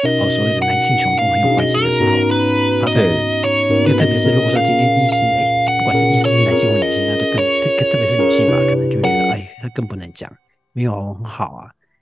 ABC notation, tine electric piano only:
X:1
M:4/4
L:1/8
Q:1/4=107
K:F#
V:1 name="Tine electric piano"
[B,,CDFA]3 z2 [B,,C=D^DFG]2 [G,,B,CDF=A^a]- | [G,,B,CDF=A^a]2 z3 [G,,A,B,CDF^A]2 [A,,CEGA]- | [A,,CEGA]2 z3 [A,,CEGA]2 [^B,CEGA]- | [^B,CEGA]2 z3 [CEGA] [=C,=D=E=G=B]2 |
[F,CEGA] z6 z |]